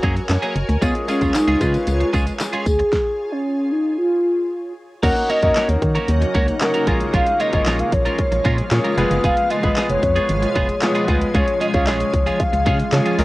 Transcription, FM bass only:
0.03 0.20 F#2 loud
0.29 0.38 F#2 loud
0.56 0.64 F#1 medium
0.69 0.77 D2 medium
0.82 0.90 C#2 loud
1.22 1.30 D#2 medium
1.48 1.56 C#2 loud
1.61 1.78 C#3 loud
1.87 2.04 C#2 loud
2.14 2.30 C#2 loud
2.66 2.83 D2 medium
5.03 5.11 D#2 loud
5.43 5.51 F#2 medium
5.69 5.77 D#2 loud
5.82 5.99 D#3 loud
6.08 6.25 D#2 loud
6.35 6.51 C#2 loud
6.87 7.04 A#1 loud
7.14 7.22 A#1 loud
7.53 7.61 G#1 medium
7.66 7.83 A#1 loud
7.93 8.09 A#1 loud
8.32 8.40 A#1 medium
8.45 8.62 A#2 loud
8.71 8.80 A#2 loud
8.98 9.06 F1 loud
9.11 9.19 F#1 loud
9.24 9.32 F1 loud
9.64 9.72 G#1 loud
9.90 9.98 F1 medium
10.03 10.20 F2 loud
10.29 10.46 G#1 loud
10.56 10.72 F1 medium
11.08 11.25 D2 loud
11.35 11.43 C#2 loud
11.74 11.89 C#2 loud
11.87 12.04 A#1 loud
12.13 12.30 C#2 medium
12.53 12.68 C#2 loud
12.66 12.83 C#3 loud
12.92 13.01 C#3 loud
13.19 13.25 C#2 medium

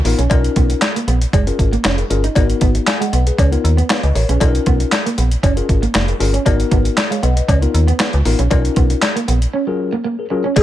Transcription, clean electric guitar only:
0.05 muted clean electric guitar stroke soft
0.18 0.28 C#4 medium
0.31 0.41 D#4 medium
0.56 0.67 B3 medium
0.70 muted clean electric guitar stroke soft
0.82 muted clean electric guitar stroke soft
0.96 1.05 A#3 medium
1.08 1.18 B3 medium
1.34 1.44 G#3 medium
1.47 muted clean electric guitar stroke soft
1.73 1.82 A#3 medium
1.84 1.95 C#4 medium
2.10 muted clean electric guitar stroke soft
2.24 2.33 D#4 medium
2.36 2.46 D#4 medium
2.61 2.72 B3 medium
2.75 muted clean electric guitar stroke soft
2.87 muted clean electric guitar stroke soft
3.00 3.10 G#3 medium
3.13 3.23 B3 medium
3.38 3.49 C#4 medium
3.52 muted clean electric guitar stroke soft
3.77 3.87 B3 medium
3.90 4.00 B3 medium
4.15 muted clean electric guitar stroke soft
4.29 4.38 C#4 medium
4.41 4.51 D#4 medium
4.67 4.77 B3 medium
4.80 muted clean electric guitar stroke soft
4.92 muted clean electric guitar stroke soft
5.06 5.15 A#3 medium
5.18 5.28 B3 medium
5.43 5.54 C#4 medium
5.57 muted clean electric guitar stroke soft
5.82 5.92 A#3 medium
5.95 6.05 A#3 medium
6.20 muted clean electric guitar stroke soft
6.34 6.43 C#4 medium
6.46 6.56 D#4 medium
6.71 6.82 B3 medium
6.85 muted clean electric guitar stroke soft
6.97 muted clean electric guitar stroke soft
7.10 7.20 G#3 medium
7.23 7.33 B3 medium
7.48 7.59 C#4 medium
7.62 muted clean electric guitar stroke soft
7.88 7.97 B3 medium
8.00 8.10 B3 medium
8.25 muted clean electric guitar stroke soft
8.39 8.48 C#4 medium
8.51 8.61 D#4 medium
8.76 8.87 B3 medium
8.90 muted clean electric guitar stroke soft
9.02 muted clean electric guitar stroke soft
9.16 9.25 A#3 medium
9.28 9.38 B3 medium
9.53 9.64 C#4 medium
9.67 muted clean electric guitar stroke soft
9.93 10.02 A#3 medium
10.04 10.15 A#3 medium
10.30 muted clean electric guitar stroke soft
10.44 10.53 C#4 medium
10.56 10.62 G#3 medium

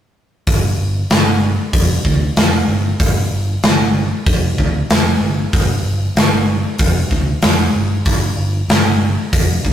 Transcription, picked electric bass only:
0.47 0.70 G1 medium
0.78 1.00 G1 medium
1.10 1.55 G1 medium
1.73 1.96 F2 medium
2.05 2.28 D2 medium
2.37 2.59 F2 medium
2.68 2.91 G1 medium
3.01 3.23 G1 medium
3.31 3.54 G1 medium
3.64 4.09 G1 medium
4.27 4.49 F2 medium
4.58 4.80 D2 medium
4.90 5.13 F2 medium
5.20 5.43 G1 medium
5.54 5.76 G1 medium
5.83 6.06 G1 medium
6.16 6.61 G1 medium
6.79 7.02 F2 medium
7.10 7.33 D2 medium
7.44 7.66 F2 loud
7.75 7.97 G1 medium
8.06 8.29 G1 medium
8.37 8.60 G1 medium
8.68 9.14 G1 medium
9.33 9.56 F2 medium
9.64 9.72 D2 medium

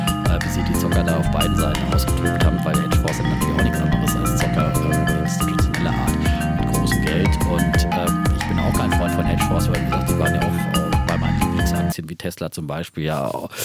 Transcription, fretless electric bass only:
0.26 0.69 F1 medium
0.74 1.20 F2 medium
1.25 1.69 F1 medium
1.74 2.01 C2 medium
2.08 2.35 F2 medium
2.41 2.55 D#2 loud
2.92 3.36 A#1 medium
3.41 3.86 D#2 medium
3.92 4.36 A#1 medium
4.41 4.68 A#1 medium
4.75 5.02 D#2 loud
5.08 5.22 D#2 loud
5.59 6.03 A#1 medium
6.08 6.53 D#2 medium
6.59 7.03 A#1 medium
7.08 7.35 D#2 medium
7.41 7.68 C#2 medium
7.74 7.89 F2 medium
8.26 8.69 F1 medium
8.74 9.20 F2 medium
9.26 9.69 F1 medium
9.75 10.01 C2 medium
10.08 10.35 F2 medium
10.42 10.56 F2 loud
10.93 11.36 F1 medium
11.42 11.87 F2 medium

